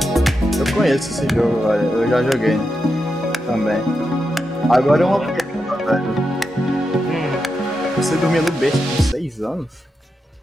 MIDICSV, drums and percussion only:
0, 0, Header, 1, 2, 480
1, 0, Start_track
1, 0, Tempo, 512821
1, 734, Time_signature, 4, 2, 24, 8
1, 8536, End_track
2, 0, Start_track
2, 0, Title_t, "Drums"
2, 14, Note_on_c, 9, 46, 106
2, 14, Note_on_c, 9, 63, 68
2, 16, Note_on_c, 9, 54, 72
2, 17, Note_on_c, 9, 69, 84
2, 108, Note_off_c, 9, 46, 0
2, 108, Note_off_c, 9, 63, 0
2, 110, Note_off_c, 9, 54, 0
2, 110, Note_off_c, 9, 69, 0
2, 149, Note_on_c, 9, 69, 48
2, 242, Note_off_c, 9, 69, 0
2, 251, Note_on_c, 9, 38, 113
2, 252, Note_on_c, 9, 26, 119
2, 254, Note_on_c, 9, 36, 114
2, 254, Note_on_c, 9, 39, 107
2, 254, Note_on_c, 9, 54, 80
2, 257, Note_on_c, 9, 69, 35
2, 345, Note_off_c, 9, 38, 0
2, 346, Note_off_c, 9, 26, 0
2, 347, Note_off_c, 9, 36, 0
2, 348, Note_off_c, 9, 39, 0
2, 348, Note_off_c, 9, 54, 0
2, 351, Note_off_c, 9, 69, 0
2, 380, Note_on_c, 9, 63, 91
2, 389, Note_on_c, 9, 42, 47
2, 474, Note_off_c, 9, 63, 0
2, 483, Note_off_c, 9, 42, 0
2, 494, Note_on_c, 9, 46, 89
2, 495, Note_on_c, 9, 54, 65
2, 497, Note_on_c, 9, 69, 84
2, 588, Note_off_c, 9, 46, 0
2, 588, Note_off_c, 9, 54, 0
2, 591, Note_off_c, 9, 69, 0
2, 623, Note_on_c, 9, 42, 41
2, 626, Note_on_c, 9, 39, 77
2, 629, Note_on_c, 9, 69, 47
2, 717, Note_off_c, 9, 42, 0
2, 720, Note_off_c, 9, 39, 0
2, 723, Note_off_c, 9, 69, 0
2, 1212, Note_on_c, 9, 26, 118
2, 1306, Note_off_c, 9, 26, 0
2, 2172, Note_on_c, 9, 26, 113
2, 2266, Note_off_c, 9, 26, 0
2, 3132, Note_on_c, 9, 26, 115
2, 3226, Note_off_c, 9, 26, 0
2, 4092, Note_on_c, 9, 26, 113
2, 4186, Note_off_c, 9, 26, 0
2, 5052, Note_on_c, 9, 26, 115
2, 5145, Note_off_c, 9, 26, 0
2, 6012, Note_on_c, 9, 26, 110
2, 6105, Note_off_c, 9, 26, 0
2, 6972, Note_on_c, 9, 26, 112
2, 7065, Note_off_c, 9, 26, 0
2, 7932, Note_on_c, 9, 26, 109
2, 8025, Note_off_c, 9, 26, 0
2, 8406, Note_on_c, 9, 54, 79
2, 8413, Note_on_c, 9, 36, 112
2, 8416, Note_on_c, 9, 69, 34
2, 8500, Note_off_c, 9, 54, 0
2, 8507, Note_off_c, 9, 36, 0
2, 8510, Note_off_c, 9, 69, 0
2, 8536, End_track
0, 0, End_of_file